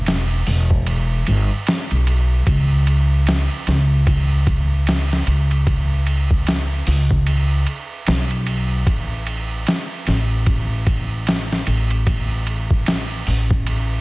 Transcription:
Already playing: upright bass E1
0.06 snare, ride
0.47 upright bass E1, open hi-hat
0.70 kick
0.86 ride
1.27 upright bass G1, ride
1.67 snare, ride
1.91 upright bass B1, ride
2.07 ride
2.47 upright bass C#2, kick, ride
2.87 ride
3.27 snare, ride
3.67 upright bass C#2, snare, ride
4.07 kick, ride
4.47 kick, ride
4.87 snare, ride
5.13 snare
5.27 upright bass C#2, ride
5.51 ride
5.67 kick, ride
6.07 ride
6.31 kick
6.47 snare, ride
6.87 upright bass C#2, open hi-hat
7.11 kick
7.27 ride
7.67 ride
8.07 upright bass B1, snare, ride
8.31 ride
8.47 ride
8.87 upright bass A1, kick, ride
9.27 ride
9.67 snare, ride
10.07 upright bass A1, snare, ride
10.46 kick, ride
10.87 kick, ride
11.27 snare, ride
11.52 snare
11.67 upright bass A1, ride
11.91 ride
12.07 kick, ride
12.47 ride
12.71 kick
12.86 snare, ride
13.27 upright bass A1, open hi-hat
13.51 kick
13.66 ride

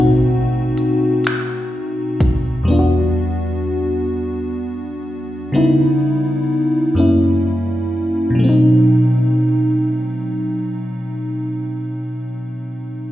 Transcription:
Already playing: fm electric piano B2 A3 C4 D#4 F#4
0.77 closed hi-hat
1.24 finger snap, closed hi-hat
2.20 kick, closed hi-hat
2.64 fm electric piano E2 G3
2.68 fm electric piano B3 D4
2.72 fm electric piano F4
2.79 fm electric piano F#4
5.52 fm electric piano C#3 G3 B3 D#4
5.56 fm electric piano E4
6.95 fm electric piano F#2 G3 A#3 C#4
7.00 fm electric piano E4
8.30 fm electric piano B2
8.35 fm electric piano F#3
8.39 fm electric piano A3
8.44 fm electric piano C4
8.49 fm electric piano D#4

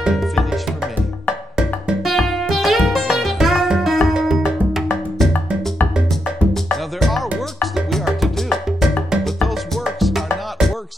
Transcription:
Already playing: sitar A#4
0.06 cowbell, djembe slap, djembe tone, high conga
0.22 djembe tone
0.37 bombo rim, bombo low, djembe bass
0.52 cowbell, djembe tone
0.67 djembe slap, low conga
0.82 bombo rim, cowbell, djembe slap
0.97 bombo rim, bombo low, djembe tone, high conga, djembe bass
1.13 bombo rim
1.28 bombo rim, cowbell, high conga
1.58 bombo low, cowbell, djembe bass, low conga
1.73 bombo rim, djembe slap
1.88 cowbell, djembe slap, high conga, djembe tone
2.05 sitar F4
2.18 bombo rim, bombo low, djembe bass
2.49 sitar G4, djembe tone, low conga
2.64 sitar A#4, bombo rim, cowbell, djembe slap
2.79 bombo rim, bombo low, high conga, djembe tone, djembe bass
2.95 sitar C5, bombo rim
3.10 sitar A#4, bombo rim, cowbell, high conga
3.25 sitar G4, djembe tone
3.40 sitar F4, bombo low, cowbell, djembe slap, djembe tone, low conga, djembe bass
3.56 bombo rim, djembe slap
3.70 bombo rim, cowbell, djembe tone, high conga
3.86 sitar D#4, bombo rim, high conga
4.00 bombo rim, bombo low, djembe tone, djembe bass
4.16 cowbell, djembe slap
4.31 djembe tone, low conga
4.45 bombo rim, cowbell, djembe slap, djembe tone, high conga
4.60 bombo rim, bombo low, high conga, djembe bass
4.75 bombo rim, djembe slap, djembe bass, low conga
4.91 bombo rim, cowbell, djembe slap, high conga
5.05 djembe slap, high conga
5.20 bombo low, cowbell, low conga, djembe bass, shekere
5.36 bombo rim, djembe slap
5.50 cowbell, djembe slap, high conga, djembe tone
5.66 djembe tone, shekere
5.81 bombo rim, bombo low, djembe tone, djembe bass
5.96 cowbell, djembe bass
6.11 low conga, shekere
6.26 bombo rim, cowbell, djembe slap
6.41 bombo rim, bombo low, djembe tone, high conga, djembe bass
6.56 bombo rim, djembe tone, shekere
6.71 bombo rim, cowbell, high conga, shekere
7.01 bombo low, cowbell, djembe bass, low conga, shekere
7.16 bombo rim, djembe slap
7.31 cowbell, djembe slap, high conga, djembe tone
7.47 shekere
7.62 bombo rim, djembe bass
7.76 cowbell, djembe tone
7.92 djembe slap, low conga, shekere
8.07 bombo rim, cowbell, djembe slap, djembe tone
8.22 bombo rim, bombo low, djembe slap, high conga, djembe bass
8.37 bombo rim, djembe tone, shekere
8.52 bombo rim, cowbell, high conga, shekere
8.67 djembe tone
8.82 bombo low, cowbell, djembe slap, djembe bass, low conga, shekere
8.97 bombo rim, djembe slap, djembe tone
9.12 cowbell, djembe slap, djembe tone, high conga
9.26 djembe tone, shekere
9.41 bombo rim, bombo low, djembe bass
9.57 cowbell
9.72 low conga, shekere
9.86 bombo rim, cowbell, djembe slap
10.01 bombo rim, bombo low, high conga, djembe tone, djembe bass
10.16 bombo rim, djembe slap, shekere
10.31 bombo rim, cowbell, high conga
10.60 bombo rim, bombo low, cowbell, djembe tone, djembe bass, low conga, shekere

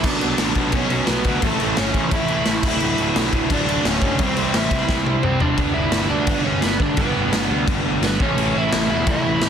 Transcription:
0.03 picked electric bass B1, distorted electric guitar B2 F#3 B3, overdriven electric guitar D4 D5, kick, crash
0.20 picked electric bass B1, distorted electric guitar B2 F#3 B3, crash
0.38 picked electric bass A1, distorted electric guitar B2 F#3 B3, snare, crash
0.55 picked electric bass B1, distorted electric guitar B2 F#3 B3, kick, crash
0.72 picked electric bass B1, distorted electric guitar B2 F#3 B3, overdriven electric guitar C#4 C#5, kick, crash
0.90 distorted electric guitar B2 F#3 B3, crash
1.07 picked electric bass B1, distorted electric guitar B2 F#3 B3, overdriven electric guitar B3 B4, snare, crash
1.24 picked electric bass D2, distorted electric guitar B2 F#3 B3, kick, crash
1.42 picked electric bass A1, distorted electric guitar A2 E3 A3, overdriven electric guitar A3 A4, kick, crash
1.60 picked electric bass A1, distorted electric guitar A2 E3 A3, crash
1.76 picked electric bass G1, distorted electric guitar A2 E3 A3, overdriven electric guitar C#4 C#5, snare, crash
1.94 picked electric bass A1, distorted electric guitar A2 E3 A3, kick, crash
2.11 picked electric bass A1, distorted electric guitar A2 E3 A3, overdriven electric guitar E4, kick, crash
2.16 overdriven electric guitar E5
2.28 distorted electric guitar A2, crash
2.32 distorted electric guitar E3 A3
2.45 picked electric bass A1, distorted electric guitar A2, snare, crash
2.50 distorted electric guitar E3 A3
2.63 picked electric bass D1, distorted electric guitar D2 A2 D3, overdriven electric guitar E4, kick, crash
2.68 overdriven electric guitar E5
2.80 picked electric bass D1, distorted electric guitar D2 A2 D3, crash
2.98 picked electric bass D1, distorted electric guitar D2 A2 D3, crash
3.16 picked electric bass B1, distorted electric guitar D2 A2 D3, snare, crash
3.33 picked electric bass D1, distorted electric guitar D2 A2 D3, kick, crash
3.50 picked electric bass D1, distorted electric guitar D2 A2 D3, overdriven electric guitar D4 D5, kick, crash
3.68 distorted electric guitar D2 A2 D3, crash
3.85 picked electric bass D1, distorted electric guitar D2 A2 D3, overdriven electric guitar C#4, snare, crash
3.90 overdriven electric guitar C#5
4.01 picked electric bass F#1, distorted electric guitar D2 A2 D3, kick, crash
4.19 picked electric bass C2, distorted electric guitar C3 G3 C4, kick, crash
4.23 overdriven electric guitar C4 C5
4.37 picked electric bass C2, distorted electric guitar C3 G3 C4, crash
4.53 picked electric bass A1, distorted electric guitar C3 G3 C4, overdriven electric guitar E4, snare, crash
4.59 overdriven electric guitar E5
4.71 picked electric bass C2, distorted electric guitar C3 G3 C4, kick, crash
4.88 picked electric bass C2, distorted electric guitar C3 G3 C4, kick, snare
5.06 distorted electric guitar C3 G3 C4, high tom
5.23 picked electric bass C2, distorted electric guitar C3 G3 C4, overdriven electric guitar C4 C5, mid tom
5.40 picked electric bass E1, distorted electric guitar C3 G3 C4, overdriven electric guitar D4 D5, floor tom
5.57 picked electric bass G1, distorted electric guitar G2 D3 G3 B3 D4 G4, kick, crash
5.74 picked electric bass G1, overdriven electric guitar E4 E5
5.92 picked electric bass G1, snare, crash
6.10 picked electric bass D2, overdriven electric guitar D4 D5
6.27 picked electric bass G1, kick, crash
6.44 picked electric bass G1, overdriven electric guitar C#4 C#5
6.62 picked electric bass G1, overdriven electric guitar B3 B4, snare, crash
6.80 picked electric bass G1, overdriven electric guitar D4 D5, kick
6.97 picked electric bass G1, distorted electric guitar G2 D3, overdriven electric guitar B3 B4, kick, crash
7.01 distorted electric guitar G3 B3 D4 G4
7.16 picked electric bass G1
7.33 picked electric bass G1, snare, crash
7.51 picked electric bass D2
7.68 picked electric bass G1, kick, crash
7.85 picked electric bass G1
8.02 picked electric bass G1, overdriven electric guitar B3, snare, crash
8.06 overdriven electric guitar B4
8.20 picked electric bass A1, distorted electric guitar A2 E3 A3 C#4 E4, overdriven electric guitar C#4 C#5, kick
8.24 distorted electric guitar A4
8.37 picked electric bass A1, crash
8.56 picked electric bass A1, overdriven electric guitar E4 E5
8.72 picked electric bass A1, snare, crash
8.89 picked electric bass E2, overdriven electric guitar E4 E5
9.07 picked electric bass A1, overdriven electric guitar E4, kick, crash
9.11 overdriven electric guitar E5
9.26 picked electric bass A1
9.41 picked electric bass A1, snare, crash

